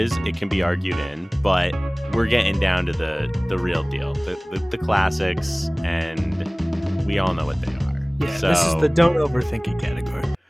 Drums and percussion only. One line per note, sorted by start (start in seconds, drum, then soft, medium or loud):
0.11 kick medium
0.11 closed hi-hat medium
0.34 closed hi-hat soft
0.51 kick loud
0.51 cross-stick loud
0.51 closed hi-hat medium
0.91 kick medium
0.91 open hi-hat medium
1.17 closed hi-hat medium
1.32 kick loud
1.32 closed hi-hat medium
1.73 kick medium
1.73 closed hi-hat medium
1.96 closed hi-hat medium
2.13 kick loud
2.13 cross-stick loud
2.13 closed hi-hat medium
2.53 kick loud
2.53 closed hi-hat medium
2.77 closed hi-hat medium
2.93 kick loud
2.93 closed hi-hat medium
3.34 kick medium
3.34 closed hi-hat medium
3.58 closed hi-hat soft
3.75 kick loud
3.75 cross-stick loud
3.75 closed hi-hat medium
4.15 kick medium
4.15 open hi-hat medium
4.41 closed hi-hat medium
4.56 kick loud
4.56 closed hi-hat medium
4.96 kick medium
4.96 cross-stick medium
4.96 closed hi-hat medium
5.20 closed hi-hat medium
5.37 kick loud
5.37 cross-stick loud
5.37 closed hi-hat medium
5.77 kick loud
5.77 closed hi-hat medium
6.01 closed hi-hat medium
6.17 kick loud
6.17 snare medium
6.17 closed hi-hat medium
6.32 snare soft
6.46 snare medium
6.59 snare medium
6.59 closed hi-hat medium
6.73 snare medium
6.82 snare medium
6.82 closed hi-hat soft
6.99 kick loud
6.99 closed hi-hat medium
6.99 mid tom medium
7.13 mid tom medium
7.27 snare loud
7.40 floor tom medium
7.40 open hi-hat medium
7.53 floor tom loud
7.65 snare medium
7.65 closed hi-hat medium
7.80 kick loud
7.80 closed hi-hat medium
8.21 kick medium
8.21 closed hi-hat medium
8.45 closed hi-hat medium
8.61 kick loud
8.61 cross-stick loud
8.61 closed hi-hat medium
9.02 kick loud
9.02 closed hi-hat medium
9.26 closed hi-hat medium
9.41 kick medium
9.41 closed hi-hat medium
9.83 kick medium
9.83 closed hi-hat medium
10.06 closed hi-hat soft
10.23 kick loud
10.23 cross-stick loud
10.23 closed hi-hat medium